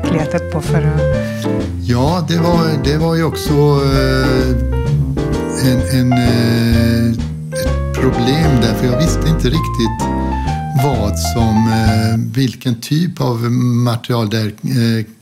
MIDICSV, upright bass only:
0, 0, Header, 1, 3, 480
1, 0, Start_track
1, 0, Key_signature, -1, "major"
1, 0, Tempo, 466926
1, 188, Time_signature, 3, 2, 24, 8
1, 12496, End_track
2, 0, Start_track
2, 0, Title_t, "Upright bass"
2, 0, Program_c, 0, 32
2, 0, Note_on_c, 0, 40, 99
2, 172, Note_off_c, 0, 40, 0
2, 181, Note_on_c, 0, 41, 82
2, 651, Note_off_c, 0, 41, 0
2, 659, Note_on_c, 0, 38, 88
2, 1130, Note_off_c, 0, 38, 0
2, 1143, Note_on_c, 0, 45, 95
2, 1612, Note_off_c, 0, 45, 0
2, 1625, Note_on_c, 0, 41, 77
2, 2093, Note_off_c, 0, 41, 0
2, 2107, Note_on_c, 0, 43, 82
2, 2575, Note_off_c, 0, 43, 0
2, 2587, Note_on_c, 0, 45, 90
2, 2885, Note_off_c, 0, 45, 0
2, 3070, Note_on_c, 0, 41, 75
2, 3537, Note_off_c, 0, 41, 0
2, 3548, Note_on_c, 0, 38, 85
2, 4016, Note_off_c, 0, 38, 0
2, 4023, Note_on_c, 0, 34, 90
2, 4493, Note_off_c, 0, 34, 0
2, 4505, Note_on_c, 0, 36, 85
2, 4975, Note_off_c, 0, 36, 0
2, 4984, Note_on_c, 0, 38, 90
2, 5146, Note_off_c, 0, 38, 0
2, 5146, Note_on_c, 0, 36, 52
2, 5300, Note_off_c, 0, 36, 0
2, 5306, Note_on_c, 0, 34, 60
2, 5454, Note_off_c, 0, 34, 0
2, 5460, Note_on_c, 0, 40, 97
2, 5932, Note_off_c, 0, 40, 0
2, 5939, Note_on_c, 0, 41, 78
2, 6411, Note_off_c, 0, 41, 0
2, 6418, Note_on_c, 0, 43, 87
2, 6721, Note_off_c, 0, 43, 0
2, 6899, Note_on_c, 0, 41, 91
2, 7371, Note_off_c, 0, 41, 0
2, 7378, Note_on_c, 0, 39, 80
2, 7851, Note_off_c, 0, 39, 0
2, 7859, Note_on_c, 0, 37, 79
2, 8331, Note_off_c, 0, 37, 0
2, 8342, Note_on_c, 0, 34, 93
2, 8812, Note_off_c, 0, 34, 0
2, 8824, Note_on_c, 0, 32, 79
2, 9293, Note_off_c, 0, 32, 0
2, 9306, Note_on_c, 0, 31, 78
2, 9774, Note_off_c, 0, 31, 0
2, 9783, Note_on_c, 0, 34, 93
2, 10252, Note_off_c, 0, 34, 0
2, 10264, Note_on_c, 0, 36, 79
2, 10733, Note_off_c, 0, 36, 0
2, 10740, Note_on_c, 0, 39, 92
2, 11040, Note_off_c, 0, 39, 0
2, 11224, Note_on_c, 0, 40, 91
2, 11692, Note_off_c, 0, 40, 0
2, 11700, Note_on_c, 0, 41, 87
2, 12170, Note_off_c, 0, 41, 0
2, 12179, Note_on_c, 0, 43, 91
2, 12496, Note_off_c, 0, 43, 0
2, 12496, End_track
3, 0, Start_track
3, 0, Title_t, "Muted upright bass strokes"
3, 2913, Note_on_c, 9, 29, 32
3, 3015, Note_off_c, 9, 29, 0
3, 6740, Note_on_c, 9, 29, 39
3, 6843, Note_off_c, 9, 29, 0
3, 11063, Note_on_c, 9, 29, 37
3, 11166, Note_off_c, 9, 29, 0
3, 12496, End_track
0, 0, End_of_file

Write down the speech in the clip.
kletet på för att... Ja, det var, det var ju också eh, en, en, eh, ett problem där, för jag visste inte riktigt vad som, eh, vilken typ av material där